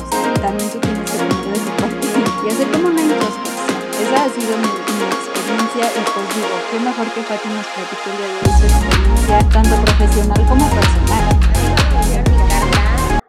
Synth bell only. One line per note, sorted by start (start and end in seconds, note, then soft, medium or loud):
0.12 0.47 A#5 medium
1.31 1.52 C#6 medium
2.26 2.47 C#6 medium
3.21 3.42 C6 medium
4.17 4.37 C6 medium
4.64 4.85 C#6 medium
5.12 5.32 C#6 medium
5.59 5.80 C#6 loud
6.07 6.28 C#6 medium